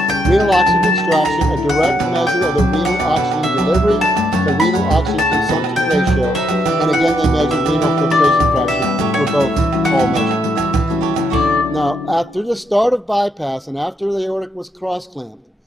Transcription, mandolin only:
0, 0, Header, 1, 2, 480
1, 0, Start_track
1, 0, Key_signature, 2, "major"
1, 0, Tempo, 582524
1, 1646, Time_signature, 4, 2, 24, 8
1, 11035, End_track
2, 0, Start_track
2, 0, Title_t, "Mandolin"
2, 0, Program_c, 0, 25
2, 78, Note_on_c, 0, 79, 97
2, 426, Note_off_c, 0, 79, 0
2, 429, Note_on_c, 0, 81, 97
2, 660, Note_off_c, 0, 81, 0
2, 687, Note_on_c, 0, 81, 98
2, 910, Note_off_c, 0, 81, 0
2, 922, Note_on_c, 0, 82, 96
2, 1024, Note_off_c, 0, 82, 0
2, 1034, Note_on_c, 0, 82, 93
2, 1392, Note_off_c, 0, 82, 0
2, 1396, Note_on_c, 0, 78, 96
2, 1865, Note_off_c, 0, 78, 0
2, 1868, Note_on_c, 0, 79, 88
2, 2345, Note_off_c, 0, 79, 0
2, 2348, Note_on_c, 0, 78, 102
2, 2828, Note_on_c, 0, 76, 96
2, 2853, Note_off_c, 0, 78, 0
2, 3286, Note_off_c, 0, 76, 0
2, 3306, Note_on_c, 0, 81, 96
2, 3785, Note_off_c, 0, 81, 0
2, 3789, Note_on_c, 0, 83, 101
2, 4246, Note_off_c, 0, 83, 0
2, 4273, Note_on_c, 0, 81, 108
2, 4729, Note_off_c, 0, 81, 0
2, 4747, Note_on_c, 0, 79, 100
2, 5232, Note_on_c, 0, 76, 94
2, 5254, Note_off_c, 0, 79, 0
2, 5711, Note_on_c, 0, 78, 85
2, 5736, Note_off_c, 0, 76, 0
2, 6168, Note_off_c, 0, 78, 0
2, 6188, Note_on_c, 0, 76, 105
2, 6647, Note_off_c, 0, 76, 0
2, 6686, Note_on_c, 0, 74, 94
2, 7136, Note_off_c, 0, 74, 0
2, 7154, Note_on_c, 0, 76, 97
2, 7497, Note_off_c, 0, 76, 0
2, 7529, Note_on_c, 0, 73, 90
2, 7638, Note_off_c, 0, 73, 0
2, 7641, Note_on_c, 0, 76, 83
2, 8093, Note_off_c, 0, 76, 0
2, 8116, Note_on_c, 0, 78, 100
2, 8371, Note_off_c, 0, 78, 0
2, 8376, Note_on_c, 0, 76, 84
2, 9060, Note_off_c, 0, 76, 0
2, 9338, Note_on_c, 0, 74, 87
2, 9558, Note_off_c, 0, 74, 0
2, 11035, End_track
0, 0, End_of_file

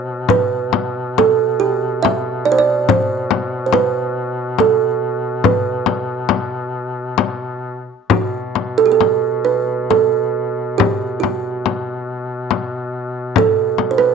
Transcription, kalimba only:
0, 0, Header, 1, 2, 480
1, 0, Start_track
1, 0, Tempo, 879765
1, 157, Time_signature, 3, 2, 24, 8
1, 1115, Tempo, 849858
1, 3515, Tempo, 900901
1, 5915, Tempo, 851064
1, 7800, End_track
2, 0, Start_track
2, 0, Title_t, "Kalimba"
2, 0, Program_c, 0, 108
2, 0, Note_on_c, 0, 72, 83
2, 164, Note_on_c, 0, 71, 91
2, 172, Note_off_c, 0, 72, 0
2, 646, Note_on_c, 0, 69, 81
2, 658, Note_off_c, 0, 71, 0
2, 866, Note_off_c, 0, 69, 0
2, 872, Note_on_c, 0, 67, 78
2, 1105, Note_on_c, 0, 76, 88
2, 1119, Note_off_c, 0, 67, 0
2, 1347, Note_on_c, 0, 74, 86
2, 1359, Note_off_c, 0, 76, 0
2, 1383, Note_on_c, 0, 72, 77
2, 1390, Note_off_c, 0, 74, 0
2, 1421, Note_on_c, 0, 74, 87
2, 1425, Note_off_c, 0, 72, 0
2, 1593, Note_off_c, 0, 74, 0
2, 1597, Note_on_c, 0, 72, 89
2, 2010, Note_off_c, 0, 72, 0
2, 2030, Note_on_c, 0, 72, 62
2, 2068, Note_off_c, 0, 72, 0
2, 2071, Note_on_c, 0, 71, 81
2, 2560, Note_on_c, 0, 69, 75
2, 2571, Note_off_c, 0, 71, 0
2, 3040, Note_on_c, 0, 71, 73
2, 3054, Note_off_c, 0, 69, 0
2, 3973, Note_off_c, 0, 71, 0
2, 4481, Note_on_c, 0, 66, 67
2, 4839, Note_on_c, 0, 69, 79
2, 4853, Note_off_c, 0, 66, 0
2, 4880, Note_off_c, 0, 69, 0
2, 4881, Note_on_c, 0, 67, 67
2, 4913, Note_on_c, 0, 69, 79
2, 4918, Note_off_c, 0, 67, 0
2, 5195, Note_on_c, 0, 71, 77
2, 5211, Note_off_c, 0, 69, 0
2, 5439, Note_on_c, 0, 69, 75
2, 5444, Note_off_c, 0, 71, 0
2, 5892, Note_off_c, 0, 69, 0
2, 5906, Note_on_c, 0, 67, 78
2, 6142, Note_on_c, 0, 66, 67
2, 6165, Note_off_c, 0, 67, 0
2, 6847, Note_off_c, 0, 66, 0
2, 7373, Note_on_c, 0, 69, 88
2, 7670, Note_on_c, 0, 72, 70
2, 7694, Note_off_c, 0, 69, 0
2, 7711, Note_off_c, 0, 72, 0
2, 7711, Note_on_c, 0, 71, 89
2, 7800, Note_off_c, 0, 71, 0
2, 7800, End_track
0, 0, End_of_file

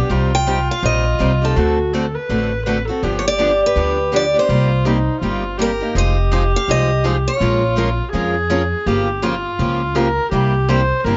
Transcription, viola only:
0, 0, Header, 1, 2, 480
1, 0, Start_track
1, 0, Key_signature, -3, "minor"
1, 0, Tempo, 365186
1, 138, Time_signature, 4, 2, 24, 8
1, 7822, Key_signature, -4, "minor"
1, 14678, End_track
2, 0, Start_track
2, 0, Title_t, "Viola"
2, 0, Program_c, 0, 41
2, 0, Note_on_c, 0, 67, 72
2, 136, Note_on_c, 0, 65, 85
2, 155, Note_off_c, 0, 67, 0
2, 2051, Note_on_c, 0, 66, 79
2, 2071, Note_off_c, 0, 65, 0
2, 2540, Note_on_c, 0, 69, 72
2, 2560, Note_off_c, 0, 66, 0
2, 2832, Note_on_c, 0, 71, 83
2, 2851, Note_off_c, 0, 69, 0
2, 3492, Note_off_c, 0, 71, 0
2, 3500, Note_on_c, 0, 71, 74
2, 3770, Note_off_c, 0, 71, 0
2, 3789, Note_on_c, 0, 69, 78
2, 3984, Note_on_c, 0, 67, 85
2, 4004, Note_off_c, 0, 69, 0
2, 5902, Note_on_c, 0, 65, 75
2, 5921, Note_off_c, 0, 67, 0
2, 6381, Note_on_c, 0, 63, 70
2, 6401, Note_off_c, 0, 65, 0
2, 6843, Note_off_c, 0, 63, 0
2, 6851, Note_on_c, 0, 65, 75
2, 7332, Note_on_c, 0, 67, 62
2, 7351, Note_off_c, 0, 65, 0
2, 7802, Note_off_c, 0, 67, 0
2, 7810, Note_on_c, 0, 67, 92
2, 9681, Note_off_c, 0, 67, 0
2, 9728, Note_on_c, 0, 65, 82
2, 10640, Note_off_c, 0, 65, 0
2, 10681, Note_on_c, 0, 68, 90
2, 11658, Note_on_c, 0, 67, 93
2, 11678, Note_off_c, 0, 68, 0
2, 12135, Note_on_c, 0, 65, 83
2, 12155, Note_off_c, 0, 67, 0
2, 13090, Note_on_c, 0, 70, 91
2, 13110, Note_off_c, 0, 65, 0
2, 13561, Note_off_c, 0, 70, 0
2, 13569, Note_on_c, 0, 67, 88
2, 14048, Note_on_c, 0, 72, 91
2, 14068, Note_off_c, 0, 67, 0
2, 14453, Note_off_c, 0, 72, 0
2, 14453, Note_on_c, 0, 72, 61
2, 14522, Note_on_c, 0, 70, 88
2, 14542, Note_off_c, 0, 72, 0
2, 14678, Note_off_c, 0, 70, 0
2, 14678, End_track
0, 0, End_of_file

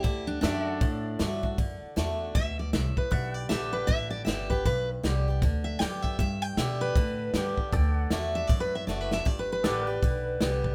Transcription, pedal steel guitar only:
0, 0, Header, 1, 2, 480
1, 0, Start_track
1, 0, Key_signature, 1, "major"
1, 0, Tempo, 383877
1, 61, Time_signature, 4, 2, 24, 8
1, 13436, End_track
2, 0, Start_track
2, 0, Title_t, "Pedal steel guitar"
2, 0, Program_c, 0, 26
2, 544, Note_on_c, 0, 69, 68
2, 560, Note_on_c, 0, 76, 72
2, 568, Note_on_c, 0, 79, 71
2, 818, Note_off_c, 0, 79, 0
2, 818, Note_on_c, 0, 78, 71
2, 873, Note_off_c, 0, 76, 0
2, 873, Note_on_c, 0, 74, 72
2, 3870, Note_off_c, 0, 69, 0
2, 3878, Note_off_c, 0, 74, 0
2, 3882, Note_off_c, 0, 78, 0
2, 3896, Note_on_c, 0, 71, 73
2, 3910, Note_on_c, 0, 74, 67
2, 3925, Note_on_c, 0, 78, 75
2, 4175, Note_off_c, 0, 78, 0
2, 4175, Note_on_c, 0, 79, 75
2, 9611, Note_off_c, 0, 71, 0
2, 9618, Note_off_c, 0, 74, 0
2, 9625, Note_off_c, 0, 79, 0
2, 9667, Note_on_c, 0, 69, 69
2, 9674, Note_on_c, 0, 74, 77
2, 9693, Note_on_c, 0, 79, 77
2, 9943, Note_off_c, 0, 79, 0
2, 9943, Note_on_c, 0, 78, 77
2, 11566, Note_off_c, 0, 69, 0
2, 11569, Note_off_c, 0, 74, 0
2, 11579, Note_off_c, 0, 78, 0
2, 12053, Note_on_c, 0, 69, 75
2, 12064, Note_on_c, 0, 74, 75
2, 12077, Note_on_c, 0, 78, 72
2, 12328, Note_off_c, 0, 78, 0
2, 12328, Note_on_c, 0, 79, 72
2, 12366, Note_off_c, 0, 69, 0
2, 12366, Note_on_c, 0, 71, 75
2, 13436, Note_off_c, 0, 71, 0
2, 13436, Note_off_c, 0, 74, 0
2, 13436, Note_off_c, 0, 79, 0
2, 13436, End_track
0, 0, End_of_file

